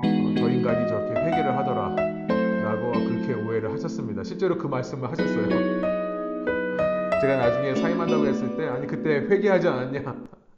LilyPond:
<<
  \new Staff \with { instrumentName = "Grand piano" } { \time 4/4 \key e \major \tempo 4 = 93 r4 dis''8. e''16 fis''4 e''8 c''8~ | c''4. r2 r8 | b'8 cis''8 dis''4 b'8 dis''8 e''8 d''8~ | d''4. r2 r8 | }
  \new Staff \with { instrumentName = "FM electric piano" } { \time 4/4 \key e \major <e gis b dis' fis'>8 <e gis b dis' fis'>4. r4. <fis a c' e' a'>8~ | <fis a c' e' a'>8 <fis a c' e' a'>4. r2 | <fis b dis' e' gis'>8 <fis b dis' e' gis'>4. r2 | <a cis' d' fis' b'>8 <a b d' fis' b'>4. r2 | }
>>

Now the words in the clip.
어, 저 인간이 저렇게 회개를 하더라. 라고 그렇게 오해를 하셨습니다. 실제로 그 말씀을 하셨어요. 제가 나중에 사임한다고 했을 때, 아니, 그때 회개하지 않았냐?